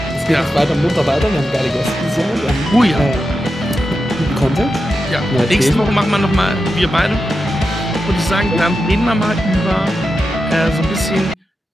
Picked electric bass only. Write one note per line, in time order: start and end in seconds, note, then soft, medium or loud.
0.08 0.24 E1 medium
0.25 0.40 E1 loud
0.42 0.56 E1 medium
0.58 0.73 B1 medium
0.74 0.88 E1 loud
0.89 1.04 E1 loud
1.04 1.20 E1 medium
1.21 1.36 D2 loud
1.37 1.52 D2 medium
1.54 1.68 D2 loud
1.69 1.84 A#1 medium
1.85 2.00 B1 loud
2.02 2.17 B1 medium
2.17 2.32 B2 loud
2.33 2.48 D#2 loud
2.49 2.62 E1 medium
2.64 2.77 E1 medium
2.81 3.07 E1 loud
3.13 3.26 E1 medium
3.29 3.42 E1 medium
3.45 3.58 E1 loud
3.60 3.73 E1 medium
3.78 3.90 E1 medium
3.93 4.06 E1 medium
4.09 4.22 E1 loud
4.26 4.38 E1 medium
4.41 4.54 E1 loud
4.58 4.71 G#1 medium
4.74 4.87 E2 medium
4.91 5.03 G1 medium
5.05 5.18 G1 loud
5.21 5.34 G1 medium
5.36 5.62 G1 loud
5.69 5.82 G1 loud
5.86 5.99 G1 medium
6.01 6.14 G1 loud
6.18 6.31 G1 medium
6.33 6.46 G1 medium
6.49 6.62 G1 medium
6.65 6.78 G1 medium
6.82 6.95 G1 loud
6.98 7.11 G1 medium
7.14 7.27 B1 medium
7.29 7.42 G2 medium
7.44 7.58 E1 medium
7.62 7.75 A1 medium
7.77 7.90 A1 medium
7.93 8.19 A1 loud
8.26 8.39 A1 medium
8.42 8.55 A1 medium
8.56 8.70 A1 medium
8.73 8.87 A1 medium
8.90 9.03 A1 loud
9.05 9.19 A1 medium
9.22 9.35 A1 loud
9.38 9.52 A1 loud
9.54 9.67 A1 loud
9.70 9.83 C#2 medium
9.85 9.99 A2 loud
10.01 10.15 C#2 medium
10.19 10.32 D2 loud
10.33 10.47 D2 medium
10.50 10.77 D2 loud
10.83 10.96 D2 loud
11.00 11.13 D2 medium
11.14 11.27 D2 loud
11.31 11.34 D2 medium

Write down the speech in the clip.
Es geht ja. jetzt weiter munter weiter. Wir haben geile Gäste dieses Jahr. Wir haben oh, ja. äh, guten Content. Ja, Neue nächste Themen. Woche machen wir nochmal wir beide. Würde ich sagen, okay. dann reden wir mal über äh, so ein bisschen